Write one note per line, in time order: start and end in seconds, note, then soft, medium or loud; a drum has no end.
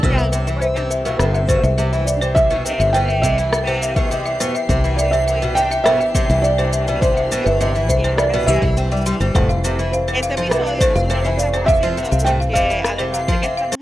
0.02 1.21 C2 loud
0.02 0.17 B2 medium
0.02 13.75 E3 medium
0.02 9.31 G4 medium
0.02 0.11 C5 loud
0.02 13.75 C7 medium
0.02 kick loud
0.02 cabasa soft
0.18 0.31 E5 loud
0.18 cabasa soft
0.32 0.45 C3 medium
0.32 0.46 E5 medium
0.32 cabasa medium
0.47 0.61 E3 medium
0.47 0.60 E5 medium
0.47 cabasa soft
0.60 1.15 C5 medium
0.60 0.75 E5 medium
0.60 cabasa soft
0.76 1.04 C3 medium
0.76 0.84 C5 medium
0.76 cabasa soft
0.91 1.04 E5 loud
0.91 cabasa medium
1.05 1.18 B2 medium
1.05 1.19 E5 medium
1.05 cabasa soft
1.18 1.55 G1 loud
1.18 1.47 C3 medium
1.18 1.25 B4 medium
1.18 1.33 E5 medium
1.18 cross-stick medium
1.18 cabasa soft
1.34 1.48 E5 medium
1.34 cabasa soft
1.47 1.63 B2 medium
1.47 2.08 C5 medium
1.47 1.57 C5 medium
1.47 kick loud
1.47 cabasa medium
1.63 2.72 C2 loud
1.63 1.77 E5 loud
1.63 cabasa soft
1.78 1.91 C3 loud
1.78 1.92 E5 medium
1.78 cabasa soft
1.93 2.06 E3 medium
1.93 2.06 E5 medium
1.93 cabasa soft
2.06 2.36 D5 medium
2.06 2.21 E5 medium
2.06 cabasa medium
2.21 2.49 C3 medium
2.21 2.30 C5 loud
2.21 cabasa soft
2.35 2.95 E5 loud
2.35 2.49 E5 loud
2.35 kick loud
2.35 cabasa soft
2.50 2.64 B2 medium
2.50 2.64 E5 medium
2.50 cabasa soft
2.65 2.93 C3 medium
2.65 2.79 E5 medium
2.65 cabasa medium
2.80 3.23 G1 medium
2.80 2.94 E5 loud
2.80 cabasa soft
2.93 3.08 B2 loud
2.93 3.03 C5 medium
2.93 3.24 G5 loud
2.93 cabasa soft
3.09 3.22 E5 medium
3.09 cabasa soft
3.22 4.40 C2 medium
3.22 3.36 C3 loud
3.22 4.35 E5 loud
3.22 3.37 E5 medium
3.22 kick medium
3.22 cabasa medium
3.38 3.52 E3 medium
3.38 3.52 E5 medium
3.38 cabasa soft
3.53 3.67 E5 loud
3.53 cross-stick medium
3.53 cabasa soft
3.67 3.95 C3 medium
3.67 3.75 C5 loud
3.67 cabasa soft
3.82 3.95 E5 loud
3.82 cabasa medium
3.96 4.09 B2 medium
3.96 4.10 E5 medium
3.96 kick loud
3.96 cabasa soft
4.11 4.39 C3 medium
4.11 4.24 E5 medium
4.11 cabasa soft
4.25 4.39 E5 loud
4.25 cabasa soft
4.40 4.50 E2 loud
4.40 4.54 B2 loud
4.40 4.48 C5 medium
4.40 cabasa medium
4.55 4.69 E5 loud
4.55 cabasa soft
4.69 5.86 C2 loud
4.69 4.82 C3 loud
4.69 9.31 D4 medium
4.69 4.83 E5 medium
4.69 kick loud
4.69 cabasa soft
4.84 4.98 E3 medium
4.84 4.98 E5 medium
4.84 cabasa soft
4.96 5.11 D5 medium
4.96 5.12 E5 loud
4.96 cabasa medium
5.11 5.40 C3 medium
5.11 5.21 C5 medium
5.11 5.57 E5 loud
5.11 cabasa soft
5.28 5.41 E5 medium
5.28 cabasa soft
5.42 5.55 B2 medium
5.42 5.56 E5 medium
5.42 cabasa soft
5.55 5.84 C3 medium
5.55 5.70 E5 medium
5.55 5.86 G5 loud
5.55 cabasa medium
5.72 5.85 E5 loud
5.72 cabasa soft
5.84 6.22 G1 loud
5.84 5.99 B2 loud
5.84 5.94 C5 loud
5.84 6.45 E5 loud
5.84 cross-stick medium
5.84 cabasa soft
6.01 6.14 E5 loud
6.01 cabasa soft
6.15 6.28 C3 loud
6.15 6.29 E5 medium
6.15 kick loud
6.15 cabasa medium
6.29 7.38 C2 loud
6.29 6.43 E3 medium
6.29 6.43 E5 medium
6.29 cabasa soft
6.42 7.03 D5 loud
6.42 6.58 E5 loud
6.42 cabasa soft
6.58 6.86 C3 medium
6.58 6.67 C5 loud
6.58 cabasa soft
6.73 6.87 E5 loud
6.73 cabasa medium
6.88 7.01 B2 medium
6.88 7.01 E5 medium
6.88 cabasa soft
7.01 7.30 C3 medium
7.01 7.47 C5 loud
7.01 7.16 E5 medium
7.01 kick loud
7.01 cabasa soft
7.17 7.31 E5 medium
7.17 cabasa soft
7.32 7.45 B2 loud
7.32 7.40 C5 medium
7.32 cabasa medium
7.44 7.89 G1 medium
7.44 7.90 B4 medium
7.44 7.60 E5 loud
7.44 cabasa soft
7.61 7.74 C3 loud
7.61 7.74 E5 medium
7.61 cabasa soft
7.75 7.89 E3 medium
7.75 7.89 E5 medium
7.75 cabasa soft
7.88 8.47 C2 medium
7.88 8.19 C5 medium
7.88 8.04 E5 loud
7.88 kick medium
7.88 cabasa medium
8.04 8.32 C3 medium
8.04 8.12 C5 loud
8.04 cabasa soft
8.17 8.45 D5 medium
8.17 8.33 E5 medium
8.17 cross-stick medium
8.17 cabasa soft
8.33 8.46 B2 loud
8.33 8.47 E5 medium
8.33 cabasa soft
8.43 9.01 E5 medium
8.43 cabasa soft
8.47 8.57 C2 medium
8.47 8.61 E3 medium
8.47 8.62 G4 loud
8.47 cabasa medium
8.62 9.13 C2 medium
8.62 8.75 E4 medium
8.62 8.76 E5 medium
8.62 kick loud
8.77 8.91 C4 medium
8.77 8.91 G5 medium
8.77 cabasa soft
8.91 9.05 G3 medium
8.91 9.05 D5 medium
8.91 cabasa soft
8.97 cabasa soft
9.01 cabasa soft
9.06 9.14 G3 loud
9.06 9.20 C6 medium
9.06 cabasa medium
9.20 9.30 G1 medium
9.20 9.34 G3 medium
9.20 9.34 C5 medium
9.20 cabasa soft
9.35 10.52 F1 loud
9.35 9.49 A2 loud
9.35 13.75 A3 medium
9.35 13.75 C4 medium
9.35 9.43 C5 loud
9.35 kick loud
9.35 cabasa soft
9.49 9.63 F5 medium
9.49 cabasa soft
9.64 9.77 C3 loud
9.64 9.78 C5 medium
9.64 cabasa medium
9.79 9.93 E3 medium
9.79 9.93 E5 medium
9.79 cabasa soft
9.92 10.53 C5 medium
9.92 10.07 F5 medium
9.92 cabasa soft
10.08 10.35 C3 medium
10.08 10.16 C5 loud
10.08 cabasa soft
10.23 10.36 F5 loud
10.23 cabasa medium
10.37 10.50 F3 loud
10.37 10.51 C5 medium
10.37 cabasa soft
10.50 10.88 C2 loud
10.50 10.79 C3 medium
10.50 10.81 B4 medium
10.50 10.66 E5 medium
10.50 cross-stick medium
10.50 cabasa soft
10.67 10.80 F5 medium
10.67 cabasa soft
10.78 10.94 A2 loud
10.78 11.39 C5 medium
10.78 10.89 C5 loud
10.78 kick loud
10.78 cabasa medium
10.95 12.04 F1 loud
10.95 11.09 F5 loud
10.95 cabasa soft
11.10 11.23 C3 loud
11.10 11.24 C5 medium
11.10 cabasa soft
11.24 11.38 E3 medium
11.24 11.39 E5 medium
11.24 cabasa soft
11.37 11.68 D5 medium
11.37 11.53 F5 loud
11.37 cabasa medium
11.54 11.81 C3 medium
11.54 11.62 C5 medium
11.54 cabasa soft
11.66 12.27 E5 loud
11.66 11.82 F5 loud
11.66 kick loud
11.66 cabasa soft
11.83 11.96 F3 loud
11.83 11.97 C5 medium
11.83 cabasa soft
11.97 12.25 C3 medium
11.97 12.11 E5 medium
11.97 cabasa soft
12.05 cabasa soft
12.12 12.56 C2 medium
12.12 12.26 F5 medium
12.12 cabasa medium
12.19 cabasa medium
12.25 12.40 A2 loud
12.25 12.34 C5 loud
12.25 12.31 G5 loud
12.25 cabasa soft
12.40 12.54 F5 loud
12.40 cabasa soft
12.53 13.72 F1 loud
12.53 12.69 C3 loud
12.53 12.69 C5 medium
12.53 13.67 F5 loud
12.53 kick medium
12.53 cabasa medium
12.70 12.84 E3 medium
12.70 12.84 E5 medium
12.70 cabasa soft
12.84 12.98 F5 medium
12.84 cross-stick medium
12.84 cabasa soft
12.98 13.27 C3 medium
12.98 13.07 C5 loud
12.98 cabasa soft
13.14 13.28 F5 loud
13.14 cabasa medium
13.28 13.41 F3 loud
13.28 13.42 C5 medium
13.28 kick loud
13.28 cabasa soft
13.43 13.70 C3 medium
13.43 13.57 E5 medium
13.43 cabasa soft
13.57 13.71 F5 loud
13.57 cabasa soft
13.72 13.75 A1 loud
13.72 13.75 A2 loud
13.72 13.75 C5 loud